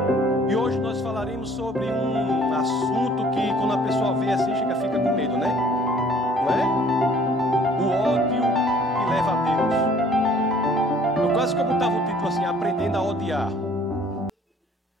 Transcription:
0.00 0.11 G2 medium
0.00 0.11 D3 soft
0.00 0.09 G3 soft
0.00 0.10 B3 soft
0.00 0.09 G4 soft
0.00 0.10 A4 soft
0.00 0.11 B4 medium
0.00 0.08 C5 medium
0.00 0.10 D5 medium
0.08 0.47 C3 soft
0.08 0.53 G3 soft
0.08 0.53 C4 soft
0.08 1.15 G4 soft
0.08 1.19 C5 medium
0.64 1.03 G2 soft
1.19 1.58 C2 soft
1.75 2.28 C3 soft
1.75 3.31 G3 soft
1.75 2.01 C4 soft
1.75 1.88 C5 medium
1.88 2.15 E5 medium
2.03 2.54 C4 soft
2.15 2.28 F5 medium
2.29 2.81 C3 soft
2.29 2.42 G5 medium
2.41 2.68 A5 medium
2.55 3.09 C4 soft
2.70 2.82 B5 medium
2.82 3.34 C3 soft
2.82 2.95 A5 medium
2.95 3.22 G5 medium
3.10 3.35 C4 soft
3.24 3.36 F5 medium
3.36 3.88 C3 medium
3.36 4.91 A3 soft
3.36 4.91 D4 soft
3.36 3.49 G5 medium
3.50 3.75 A5 medium
3.63 4.13 C4 soft
3.75 3.88 G5 medium
3.89 4.38 C3 soft
3.89 4.01 E5 medium
4.01 4.27 F5 medium
4.15 4.64 C4 soft
4.27 4.40 G5 medium
4.39 4.91 C3 soft
4.39 4.53 F5 medium
4.51 4.79 E5 medium
4.66 4.92 C4 soft
4.80 4.91 D5 medium
4.92 5.44 B2 medium
4.92 6.46 G3 soft
4.92 6.46 D4 soft
4.92 5.06 D5 medium
5.06 5.33 F5 medium
5.19 5.70 B3 soft
5.35 5.47 G5 medium
5.45 5.97 B2 soft
5.45 5.59 A5 medium
5.58 5.85 B5 medium
5.72 6.21 B3 soft
5.87 5.99 C6 medium
5.98 6.49 B2 soft
5.98 6.11 B5 medium
6.10 6.36 A5 medium
6.23 6.48 B3 medium
6.36 6.50 G5 medium
6.49 7.00 C3 medium
6.49 8.01 G3 soft
6.49 8.01 E4 soft
6.49 6.62 A5 medium
6.62 6.89 B5 medium
6.76 7.25 C4 medium
6.89 7.02 A5 medium
7.01 7.52 C3 soft
7.01 7.14 F5 medium
7.14 7.40 G5 medium
7.26 7.78 C4 medium
7.39 7.53 A5 medium
7.53 8.04 C3 medium
7.53 7.66 G5 medium
7.65 7.91 F5 medium
7.79 8.04 C4 medium
7.92 8.05 E5 medium
8.05 8.54 B2 medium
8.05 8.28 B3 soft
8.05 9.05 D4 soft
8.05 8.18 D5 medium
8.16 8.43 F5 medium
8.30 8.79 B3 medium
8.43 8.56 G5 medium
8.55 9.06 B2 medium
8.55 8.69 A5 medium
8.67 8.94 B5 medium
8.80 9.06 B3 soft
8.95 9.09 C6 medium
9.07 9.58 E3 medium
9.07 9.56 B3 soft
9.07 9.32 E4 soft
9.07 9.21 B5 medium
9.18 9.46 A5 medium
9.34 9.59 E4 medium
9.46 9.60 G5 medium
9.58 10.11 A2 medium
9.58 10.59 C4 soft
9.58 10.59 G4 soft
9.58 9.72 C5 medium
9.71 9.98 E5 medium
9.86 10.36 A3 medium
9.98 10.12 F5 medium
10.12 10.63 A2 medium
10.12 10.25 G5 medium
10.25 10.51 A5 medium
10.38 10.63 A3 medium
10.51 10.64 B5 medium
10.63 11.15 D3 medium
10.63 10.89 D4 soft
10.63 11.13 F4 soft
10.63 10.77 A5 medium
10.77 11.03 G5 medium
10.90 11.15 D4 medium
11.04 11.17 F5 medium
11.16 11.69 F3 medium
11.16 12.74 D4 soft
11.16 11.42 F4 soft
11.16 11.29 D5 medium
11.30 11.56 E5 medium
11.44 11.95 F4 soft
11.57 11.70 F5 medium
11.70 12.22 F3 soft
11.70 11.83 G5 medium
11.83 12.09 A5 medium
11.97 12.49 F4 soft
12.11 12.23 B5 medium
12.23 12.77 F3 soft
12.23 12.36 A5 medium
12.37 12.64 G5 medium
12.51 12.77 F4 soft
12.64 12.78 F5 medium
12.78 13.33 G2 soft
12.78 13.86 C4 soft
12.78 13.86 E4 soft
12.78 14.17 E5 medium
13.07 13.62 G3 soft
13.35 13.88 G2 soft
13.63 13.89 G3 soft
13.90 14.30 G2 soft
13.90 14.30 B3 soft
13.90 14.30 D4 soft
14.18 14.30 G3 soft

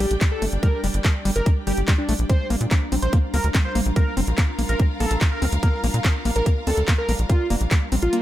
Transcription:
0.00 0.06 A#1 loud
0.00 8.21 G3 medium
0.00 0.06 G3 loud
0.00 3.78 D4 medium
0.00 8.21 D4 medium
0.00 3.84 G4 medium
0.00 0.14 G4 medium
0.00 3.65 D5 medium
0.00 3.19 G5 loud
0.00 open hi-hat loud
0.11 0.17 A#1 medium
0.11 closed hi-hat medium
0.21 0.24 G3 medium
0.21 kick loud
0.21 clap loud
0.21 closed hi-hat medium
0.32 0.45 A4 loud
0.42 0.48 G1 medium
0.42 0.45 A3 medium
0.42 open hi-hat loud
0.52 0.58 G1 medium
0.52 closed hi-hat medium
0.63 0.68 G3 loud
0.63 0.80 A#4 loud
0.63 kick loud
0.63 closed hi-hat medium
0.84 0.90 F1 medium
0.84 0.87 G3 medium
0.84 open hi-hat loud
0.94 1.00 G1 medium
0.94 closed hi-hat medium
1.04 1.08 A3 medium
1.04 kick loud
1.04 clap loud
1.04 closed hi-hat medium
1.25 1.31 G1 loud
1.25 1.31 G3 loud
1.25 open hi-hat loud
1.36 1.42 G1 medium
1.36 1.49 A#4 loud
1.36 closed hi-hat medium
1.46 1.49 G3 medium
1.46 kick loud
1.46 closed hi-hat medium
1.67 1.73 G1 loud
1.67 1.72 G3 medium
1.67 1.80 G4 medium
1.67 open hi-hat loud
1.77 1.83 G1 medium
1.77 closed hi-hat medium
1.88 1.93 G3 loud
1.88 kick loud
1.88 clap loud
1.88 closed hi-hat medium
1.98 2.11 D4 loud
2.09 2.15 A#1 loud
2.09 2.14 A3 medium
2.09 open hi-hat loud
2.19 2.25 A#1 medium
2.19 closed hi-hat medium
2.29 2.33 C4 medium
2.29 8.21 F4 medium
2.29 2.47 C5 loud
2.29 kick loud
2.29 closed hi-hat medium
2.50 2.56 A#1 loud
2.50 2.56 A#3 loud
2.50 open hi-hat loud
2.61 2.67 A#2 medium
2.61 8.21 A#4 medium
2.61 8.21 A#5 medium
2.61 closed hi-hat medium
2.71 2.74 A#3 medium
2.71 kick loud
2.71 clap loud
2.71 closed hi-hat medium
2.92 2.98 A#1 loud
2.92 2.95 C4 medium
2.92 open hi-hat loud
2.97 8.21 F5 medium
3.02 3.08 A#1 medium
3.02 3.16 C5 loud
3.02 closed hi-hat medium
3.13 3.18 A#3 loud
3.13 kick loud
3.13 closed hi-hat medium
3.34 3.40 D2 loud
3.34 3.37 A#3 medium
3.34 3.47 A#4 medium
3.34 open hi-hat loud
3.44 3.50 D2 medium
3.44 closed hi-hat medium
3.54 3.58 C4 medium
3.54 kick loud
3.54 clap loud
3.54 closed hi-hat medium
3.65 3.78 C5 loud
3.75 3.81 A#1 loud
3.75 3.81 A#3 loud
3.75 open hi-hat loud
3.86 3.92 A#1 medium
3.86 closed hi-hat medium
3.96 3.99 A#3 medium
3.96 4.14 A#4 loud
3.96 kick loud
3.96 closed hi-hat medium
4.17 4.23 F1 loud
4.17 4.20 C4 medium
4.17 open hi-hat loud
4.27 4.33 A#1 medium
4.27 closed hi-hat medium
4.38 4.43 A#3 loud
4.38 kick loud
4.38 clap loud
4.38 closed hi-hat medium
4.59 4.65 A#1 loud
4.59 4.62 A#3 medium
4.59 open hi-hat loud
4.69 4.75 A#1 medium
4.69 4.82 A#4 loud
4.69 closed hi-hat medium
4.79 4.83 C4 medium
4.79 kick loud
4.79 closed hi-hat medium
5.00 5.06 A#1 loud
5.00 5.06 A#3 loud
5.00 5.14 A4 medium
5.00 open hi-hat loud
5.11 5.17 A#1 medium
5.11 closed hi-hat medium
5.21 5.24 A#3 medium
5.21 kick loud
5.21 clap loud
5.21 closed hi-hat medium
5.32 5.45 A#4 medium
5.42 5.48 D2 loud
5.42 5.45 C4 medium
5.42 open hi-hat loud
5.52 5.58 D2 medium
5.52 closed hi-hat medium
5.63 5.68 A#3 loud
5.63 5.80 A#4 loud
5.63 kick loud
5.63 closed hi-hat medium
5.84 5.90 A#1 medium
5.84 5.87 A#3 medium
5.84 open hi-hat loud
5.94 6.00 A#2 medium
5.94 closed hi-hat medium
6.04 6.08 C4 medium
6.04 kick loud
6.04 clap loud
6.04 closed hi-hat medium
6.25 6.31 A#1 loud
6.25 6.31 A#3 loud
6.25 open hi-hat loud
6.36 6.42 A#1 medium
6.36 6.49 A#4 loud
6.36 closed hi-hat medium
6.46 6.49 A#3 medium
6.46 kick loud
6.46 closed hi-hat medium
6.67 6.73 D2 medium
6.67 6.70 C4 medium
6.67 6.80 A4 loud
6.67 open hi-hat loud
6.77 6.83 D2 medium
6.77 closed hi-hat medium
6.88 6.93 A#3 loud
6.88 kick loud
6.88 clap loud
6.88 closed hi-hat medium
6.98 7.11 A#4 medium
7.09 7.15 A#1 loud
7.09 7.12 A#3 medium
7.09 open hi-hat loud
7.19 7.25 A#1 medium
7.19 closed hi-hat medium
7.29 7.33 C4 medium
7.29 7.47 F4 loud
7.29 kick loud
7.29 closed hi-hat medium
7.50 7.56 F1 loud
7.50 7.56 A#3 loud
7.50 open hi-hat loud
7.61 7.67 A#1 medium
7.61 closed hi-hat medium
7.71 7.74 A#3 medium
7.71 kick loud
7.71 clap loud
7.71 closed hi-hat medium
7.92 7.98 A#1 loud
7.92 7.95 C4 medium
7.92 open hi-hat loud
8.02 8.08 A#1 medium
8.02 8.16 F4 medium
8.02 closed hi-hat medium
8.13 8.21 A#3 loud
8.13 closed hi-hat medium

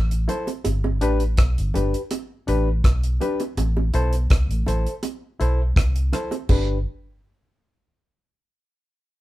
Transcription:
0.00 0.26 A1 medium
0.11 closed hi-hat medium
0.28 0.49 E4 medium
0.28 0.49 A4 medium
0.28 0.49 C5 medium
0.28 closed hi-hat medium
0.28 low bongo medium
0.47 closed hi-hat medium
0.47 high bongo medium
0.64 1.02 G1 loud
0.64 closed hi-hat medium
0.64 high bongo medium
0.84 high bongo medium
1.01 1.36 A1 medium
1.01 1.22 D4 medium
1.01 1.22 G4 medium
1.01 1.22 B4 loud
1.01 closed hi-hat medium
1.20 closed hi-hat medium
1.37 1.56 B1 medium
1.37 kick loud
1.37 cross-stick loud
1.37 closed hi-hat medium
1.58 1.74 G1 medium
1.58 closed hi-hat medium
1.74 1.93 G1 loud
1.74 1.95 D4 medium
1.74 1.92 G4 medium
1.74 1.93 B4 medium
1.74 closed hi-hat medium
1.74 low bongo medium
1.94 2.01 G4 soft
1.94 2.01 B4 soft
1.94 closed hi-hat medium
2.11 closed hi-hat medium
2.11 high bongo medium
2.47 2.82 A1 loud
2.47 2.68 D4 medium
2.47 2.68 G4 medium
2.47 2.69 B4 loud
2.47 closed hi-hat medium
2.84 3.18 B1 medium
2.84 kick loud
2.84 cross-stick loud
2.84 closed hi-hat medium
3.04 closed hi-hat medium
3.21 3.41 D4 medium
3.21 3.41 G4 medium
3.21 3.42 B4 medium
3.21 closed hi-hat medium
3.21 low bongo medium
3.40 closed hi-hat medium
3.40 high bongo medium
3.57 3.91 A1 loud
3.57 closed hi-hat medium
3.57 high bongo medium
3.77 high bongo medium
3.94 4.28 B1 loud
3.94 4.14 E4 medium
3.94 4.15 A4 medium
3.94 4.15 C5 loud
3.94 closed hi-hat medium
4.13 closed hi-hat medium
4.30 4.48 C2 medium
4.30 kick loud
4.30 cross-stick loud
4.30 closed hi-hat medium
4.49 4.66 A1 medium
4.49 closed hi-hat soft
4.66 4.85 A1 medium
4.66 4.87 E4 medium
4.66 4.86 A4 medium
4.66 4.86 C5 medium
4.66 closed hi-hat medium
4.66 low bongo medium
4.87 4.93 A4 soft
4.87 4.93 C5 soft
4.87 closed hi-hat soft
5.03 closed hi-hat medium
5.03 high bongo medium
5.40 5.74 B1 medium
5.40 5.60 E4 medium
5.40 5.61 A4 medium
5.40 5.61 C5 medium
5.40 closed hi-hat medium
5.76 6.10 C2 medium
5.76 kick loud
5.76 cross-stick loud
5.76 closed hi-hat medium
5.96 closed hi-hat medium
6.13 6.33 E4 medium
6.13 6.34 A4 medium
6.13 6.34 C5 medium
6.13 cross-stick medium
6.13 closed hi-hat medium
6.13 low bongo medium
6.31 closed hi-hat medium
6.31 high bongo medium
6.49 6.84 G1 medium
6.49 6.77 D4 medium
6.49 6.77 G4 medium
6.49 6.77 B4 medium
6.49 kick loud
6.49 crash medium
6.49 high bongo medium

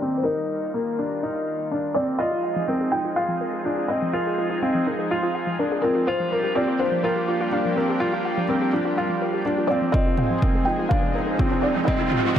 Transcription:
0.00 2.16 D#3 medium
0.00 2.16 G3 medium
0.00 2.16 A#3 medium
0.00 0.24 C4 medium
0.00 0.24 G4 medium
0.00 2.16 A#4 medium
0.00 0.16 C5 medium
0.17 0.26 C5 medium
0.23 0.69 D#4 medium
0.23 2.18 F4 medium
0.23 2.00 A#4 medium
0.74 0.96 A#3 medium
0.99 1.21 D4 medium
1.23 1.66 D#4 medium
1.71 1.93 D4 medium
1.94 2.18 C4 medium
1.94 2.20 D5 medium
2.19 9.90 F3 medium
2.19 6.03 G#3 medium
2.19 6.04 C4 medium
2.19 6.03 D#4 medium
2.19 2.63 F4 medium
2.19 2.28 F4 medium
2.19 6.03 G#4 medium
2.19 2.94 D#5 medium
2.32 2.37 F4 medium
2.44 2.52 F5 medium
2.56 2.64 F3 medium
2.68 2.90 C4 medium
2.68 2.74 A#4 medium
2.81 2.85 G#4 medium
2.92 3.14 D#4 medium
2.92 3.01 F4 medium
2.92 3.17 G5 medium
3.05 3.10 F4 medium
3.16 3.60 F4 medium
3.16 3.91 F5 medium
3.16 3.25 F5 medium
3.28 3.37 F3 medium
3.41 3.46 A#4 medium
3.53 3.58 G#4 medium
3.65 3.87 D4 medium
3.65 3.73 F4 medium
3.78 3.82 F4 medium
3.88 4.11 C4 medium
3.88 5.79 D#5 medium
3.88 3.98 F5 medium
4.02 4.10 F3 medium
4.13 4.57 F4 medium
4.13 4.19 A#4 medium
4.27 4.31 G#4 medium
4.38 4.46 F4 medium
4.50 4.55 F4 medium
4.62 4.84 C4 medium
4.62 4.70 F5 medium
4.75 4.82 F3 medium
4.87 5.08 D#4 medium
4.87 4.91 A#4 medium
4.99 5.03 G#4 medium
5.11 5.54 F4 medium
5.11 5.19 F4 medium
5.23 5.28 F4 medium
5.35 5.43 F5 medium
5.47 5.55 F3 medium
5.59 5.81 D4 medium
5.59 5.64 A#4 medium
5.72 5.76 G#4 medium
5.82 6.05 C4 medium
5.82 5.91 F4 medium
5.82 6.07 A#4 medium
5.95 6.00 F4 medium
6.06 9.90 G3 medium
6.06 9.90 A#3 medium
6.06 9.90 D4 medium
6.06 6.51 F4 medium
6.06 9.90 G4 medium
6.06 6.32 C5 medium
6.06 6.15 F5 medium
6.20 6.28 F3 medium
6.31 6.36 A#4 medium
6.31 6.57 A#4 medium
6.43 6.48 G4 medium
6.55 6.77 C4 medium
6.55 6.64 F4 medium
6.55 6.80 D5 medium
6.68 6.73 F4 medium
6.79 7.02 D4 medium
6.79 7.04 C5 medium
6.79 6.88 F5 medium
6.92 7.00 F3 medium
7.03 7.47 F4 medium
7.03 7.08 A#4 medium
7.03 9.42 A#4 medium
7.16 7.21 G4 medium
7.28 7.36 F4 loud
7.41 7.45 F4 medium
7.52 7.74 D4 medium
7.52 7.60 F5 medium
7.65 7.73 F3 medium
7.76 7.98 C4 medium
7.76 7.82 A#4 medium
7.89 7.94 G4 medium
8.00 8.44 F4 medium
8.00 8.09 F4 medium
8.13 8.18 F4 medium
8.25 8.33 F5 medium
8.38 8.45 F3 medium
8.49 8.70 C4 medium
8.49 8.54 A#4 medium
8.62 8.66 G4 medium
8.73 8.95 D4 medium
8.73 8.81 F4 medium
8.85 8.90 F4 medium
8.98 9.41 F4 medium
8.98 9.05 F5 medium
9.10 9.18 F3 medium
9.22 9.27 A#4 medium
9.34 9.38 G4 medium
9.46 9.67 D4 medium
9.46 9.54 F4 medium
9.58 9.63 F4 medium
9.67 9.92 C4 medium
9.67 9.94 D5 medium
9.67 9.78 F5 medium
9.82 9.90 F3 medium
9.92 12.39 F3 medium
9.92 12.39 G#3 medium
9.92 12.39 C4 medium
9.92 10.37 C4 medium
9.92 12.39 D#4 medium
9.92 10.02 F4 loud
9.92 11.86 G#4 medium
9.92 10.68 D#5 medium
9.92 kick medium
9.92 riser medium
10.07 10.11 F4 medium
10.17 10.26 F5 medium
10.17 mid tom medium
10.30 10.38 F3 medium
10.42 10.64 C4 medium
10.42 10.48 A#4 medium
10.42 kick medium
10.55 10.60 G#4 medium
10.65 10.89 D#4 medium
10.65 10.75 F4 medium
10.65 10.91 G5 medium
10.79 10.84 F4 loud
10.89 11.13 D4 medium
10.89 11.65 F5 medium
10.89 10.99 F5 medium
10.89 kick medium
11.02 11.11 F3 medium
11.15 11.37 D#4 medium
11.15 11.20 A#4 medium
11.27 11.32 G#4 medium
11.39 11.83 C4 medium
11.39 11.47 F4 medium
11.39 kick medium
11.52 11.56 F4 medium
11.62 11.88 D5 medium
11.62 11.71 F5 medium
11.76 11.84 F3 medium
11.85 12.31 C4 medium
11.85 12.39 G4 medium
11.85 11.93 A#4 medium
11.85 12.39 D#5 medium
11.85 kick loud
12.00 12.05 G#4 medium
12.12 12.20 F4 medium
12.12 mid tom medium
12.25 12.29 F4 loud

